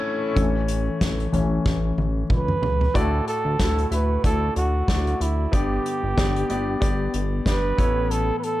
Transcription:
0.00 0.36 A3 loud
0.00 0.37 C#4 loud
0.00 0.38 E4 loud
0.00 0.39 C#5 loud
0.36 0.89 A1 loud
0.36 0.80 E3 soft
0.36 0.80 A3 soft
0.36 0.81 C#4 soft
0.36 kick medium
0.36 closed hi-hat medium
0.68 closed hi-hat medium
1.01 1.28 A1 medium
1.01 kick loud
1.01 snare loud
1.01 closed hi-hat medium
1.20 closed hi-hat soft
1.32 1.59 A1 medium
1.32 1.62 E3 soft
1.32 1.62 A3 soft
1.32 1.62 C#4 soft
1.32 closed hi-hat medium
1.32 floor tom medium
1.66 1.92 A1 loud
1.66 kick loud
1.66 snare soft
1.97 2.24 A1 medium
1.97 high tom medium
2.30 2.56 C#2 medium
2.30 2.99 B4 medium
2.30 kick medium
2.30 mid tom medium
2.48 mid tom medium
2.62 2.89 C#2 medium
2.62 floor tom medium
2.81 floor tom medium
2.94 3.21 D2 loud
2.94 3.87 A2 soft
2.94 3.48 A3 medium
2.94 3.48 E4 medium
2.94 3.48 F#4 medium
2.94 3.27 A4 medium
2.94 3.49 D5 medium
2.94 kick medium
2.94 closed hi-hat medium
3.28 3.88 A4 medium
3.28 closed hi-hat medium
3.45 3.57 D2 medium
3.59 3.86 D2 medium
3.59 3.86 A3 medium
3.59 3.86 E4 medium
3.59 3.86 F#4 medium
3.59 3.86 A4 medium
3.59 kick loud
3.59 snare medium
3.59 closed hi-hat medium
3.78 closed hi-hat soft
3.90 4.18 D2 medium
3.90 4.18 A3 medium
3.90 4.18 E4 soft
3.90 4.18 F#4 soft
3.90 4.22 B4 medium
3.90 4.18 E5 medium
3.90 closed hi-hat medium
4.23 4.50 D2 medium
4.23 4.77 A3 medium
4.23 4.77 E4 medium
4.23 4.77 F#4 soft
4.23 4.54 A4 medium
4.23 4.78 D5 medium
4.23 kick loud
4.23 closed hi-hat medium
4.56 4.83 D2 medium
4.56 5.23 F#4 medium
4.56 closed hi-hat medium
4.88 5.14 D2 loud
4.88 5.42 A3 medium
4.88 5.42 E4 soft
4.88 5.42 F#4 medium
4.88 5.42 D5 medium
4.88 kick medium
4.88 snare medium
4.88 closed hi-hat medium
5.07 closed hi-hat soft
5.21 5.47 D2 medium
5.21 5.57 E4 medium
5.21 closed hi-hat medium
5.52 5.79 G1 medium
5.52 6.45 G2 medium
5.52 6.45 D3 soft
5.52 6.06 B3 medium
5.52 6.06 D4 medium
5.52 6.06 G4 medium
5.52 7.21 G4 medium
5.52 6.06 D5 medium
5.52 kick medium
5.52 closed hi-hat medium
5.86 closed hi-hat medium
6.03 6.15 G1 medium
6.17 6.44 G1 medium
6.17 6.44 B3 medium
6.17 6.44 D4 medium
6.17 6.44 G4 medium
6.17 6.45 D5 medium
6.17 kick loud
6.17 snare loud
6.17 closed hi-hat medium
6.36 closed hi-hat soft
6.49 6.76 G1 medium
6.49 6.76 B3 medium
6.49 6.76 D4 medium
6.49 6.76 G4 medium
6.49 6.77 D5 medium
6.49 closed hi-hat medium
6.80 7.08 G1 loud
6.80 7.35 B3 medium
6.80 7.35 D4 medium
6.80 7.35 G4 medium
6.80 7.35 D5 medium
6.80 kick loud
6.80 closed hi-hat medium
7.14 7.41 G1 loud
7.14 closed hi-hat medium
7.46 7.72 G1 medium
7.46 7.76 B3 medium
7.46 7.78 D4 medium
7.46 7.79 G4 medium
7.46 8.13 B4 medium
7.46 7.79 D5 medium
7.46 kick medium
7.46 snare medium
7.46 closed hi-hat medium
7.77 8.31 A1 medium
7.77 8.60 A2 soft
7.77 8.60 E3 soft
7.77 8.58 B3 medium
7.77 8.58 E4 medium
7.77 8.58 A4 medium
7.77 8.58 C#5 medium
7.77 kick medium
7.77 closed hi-hat medium
8.11 8.37 A4 medium
8.11 closed hi-hat medium
8.39 8.46 B4 medium
8.43 8.60 A4 loud
8.43 closed hi-hat medium

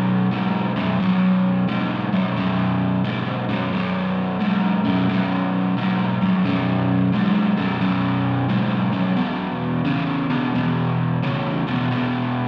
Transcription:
0.00 0.26 B1 medium
0.00 0.27 F#2 medium
0.31 0.71 B1 medium
0.31 0.71 G#2 medium
0.76 0.97 B1 medium
0.76 0.98 F#2 medium
1.00 1.63 B1 medium
1.00 1.63 F#2 loud
1.68 2.08 B1 medium
1.68 2.08 G#2 medium
2.13 2.34 B1 medium
2.13 2.34 F#2 medium
2.36 3.00 B1 medium
2.36 3.00 F#2 medium
3.04 3.44 B1 medium
3.04 3.44 G#2 loud
3.49 3.70 B1 medium
3.49 3.70 F#2 medium
3.73 4.36 B1 medium
3.73 4.36 F#2 medium
4.40 4.80 B1 medium
4.40 4.81 G#2 medium
4.84 5.06 B1 medium
4.84 5.06 F#2 medium
5.09 5.72 B1 medium
5.09 5.72 F#2 medium
5.77 6.17 B1 medium
5.77 6.17 G#2 medium
6.21 6.43 B1 medium
6.21 6.43 F#2 medium
6.45 7.08 B1 medium
6.45 7.09 F#2 medium
7.13 7.53 B1 medium
7.13 7.53 G#2 loud
7.57 7.79 B1 medium
7.57 7.79 F#2 medium
7.80 8.44 B1 medium
7.80 8.45 F#2 medium
8.48 8.89 B1 medium
8.48 8.89 G#2 medium
8.92 9.14 B1 medium
8.92 9.15 F#2 medium
9.17 9.80 E2 medium
9.17 9.81 B2 medium
9.85 10.25 E2 medium
9.85 10.25 C#3 medium
10.30 10.51 E2 medium
10.30 10.51 B2 medium
10.54 11.17 E2 medium
10.54 11.18 B2 medium
11.23 11.63 E2 medium
11.23 11.63 C#3 medium
11.67 11.88 E2 medium
11.67 11.88 B2 medium
11.91 12.48 E2 medium
11.91 12.48 B2 medium

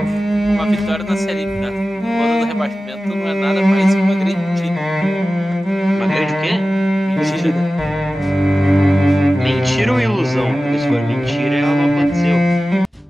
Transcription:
0.01 1.05 G#3 medium
1.06 2.03 G3 medium
2.03 2.52 A#3 medium
2.55 3.04 G#3 medium
3.04 4.32 G3 medium
4.33 4.77 F3 medium
4.77 4.98 D#3 medium
5.01 5.21 G3 medium
5.22 5.64 F3 medium
5.66 6.07 G3 medium
6.09 6.51 D#3 medium
6.52 7.15 G3 medium
7.16 7.36 D#3 medium
7.36 7.77 F3 medium
7.78 8.19 D#3 medium
8.17 9.33 G2 medium
8.17 9.34 D3 medium
9.38 9.77 C3 medium
9.78 10.17 A#2 medium
10.16 10.54 C3 medium
10.54 10.93 D3 medium
10.92 11.12 A#2 medium
11.12 11.31 C3 medium
11.29 12.09 D3 medium
12.10 12.70 F3 medium
12.72 12.85 G3 medium

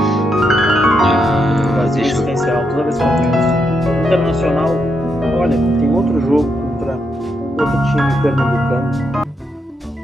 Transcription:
0.00 0.96 G#2 medium
0.00 1.02 D#3 soft
0.00 1.01 F#3 soft
0.00 0.84 A#3 soft
0.00 0.67 D#4 medium
0.00 0.27 F#4 medium
0.00 0.11 G#4 soft
0.00 1.02 C#5 medium
0.00 1.02 D#5 medium
0.00 1.02 G#5 medium
0.00 0.30 A#5 medium
0.00 0.33 C#6 medium
0.00 0.32 D#6 medium
0.18 0.44 A#4 soft
0.32 0.60 F#4 medium
0.32 0.44 D#6 medium
0.42 0.52 F6 medium
0.50 0.76 G#4 soft
0.50 0.58 F#6 medium
0.58 0.65 G#6 medium
0.64 0.93 D#4 soft
0.64 0.70 F#6 medium
0.70 0.76 F6 medium
0.76 0.83 D#6 medium
0.84 1.00 A#3 soft
0.84 0.91 C#6 medium
0.91 0.99 C6 medium
0.99 2.98 F#2 medium
0.99 2.64 F5 medium
0.99 2.33 F#5 medium
0.99 2.35 A#5 medium
1.18 1.44 C#3 soft
1.33 1.60 F#3 soft
1.50 1.76 A#3 soft
1.66 1.93 F4 soft
1.83 2.10 G#4 medium
2.00 2.27 F#4 medium
2.17 2.44 A#4 soft
2.34 2.61 F#4 medium
2.34 2.98 F#5 soft
2.34 2.99 A#5 soft
2.40 3.01 F6 soft
2.40 3.02 G#6 soft
2.51 2.78 G#4 soft
2.68 2.95 F4 soft
2.85 3.02 A#3 soft
2.99 5.18 E2 soft
2.99 3.33 B4 medium
2.99 3.32 E5 medium
2.99 3.35 G#5 medium
3.18 3.46 B2 soft
3.33 3.63 F#3 soft
3.33 3.87 E5 medium
3.52 3.81 B3 soft
3.70 3.99 E4 soft
3.86 4.17 G#4 soft
3.86 4.05 C#5 medium
4.05 4.36 F#4 soft
4.05 4.43 D#5 medium
4.24 4.54 G#4 soft
4.42 4.74 F#4 soft
4.42 5.22 C#5 medium
4.63 4.94 G#4 soft
4.83 5.15 E4 soft
5.03 5.23 B3 soft
5.22 7.58 D#2 soft
5.22 6.21 G4 soft
5.22 7.17 A#4 soft
5.22 7.20 D#5 medium
5.43 5.74 A#2 soft
5.63 5.94 F3 soft
5.83 6.14 C#4 soft
6.03 6.34 F4 soft
6.22 6.53 G4 soft
6.42 6.73 F4 soft
6.61 6.92 G4 soft
6.81 7.12 F4 soft
7.00 7.33 G4 soft
7.20 7.53 F4 soft
7.41 7.61 C#4 soft
7.59 9.23 C#2 soft
7.59 7.98 F5 soft
7.59 7.98 A#5 soft
7.59 7.98 C#6 soft
7.59 7.98 F6 medium
7.98 8.62 G#2 soft
7.98 8.36 G#5 medium
7.98 8.36 C#6 medium
7.98 8.36 F6 soft
7.98 8.38 G#6 medium
8.38 9.01 A#3 soft
8.38 9.12 F5 soft
8.38 9.12 A#5 soft
8.38 9.12 C#6 soft
8.38 9.15 F6 medium
8.79 9.23 C#4 soft
9.14 9.23 D#4 soft
9.14 9.23 D#5 medium
9.14 9.23 G#5 medium
9.14 9.23 C6 medium
9.14 9.23 D#6 medium

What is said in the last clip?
Ah, Vazio deixa eu- existencial, toda vez que eu penso. Internacional, olha, tem outro jogo contra outro time pernambucano.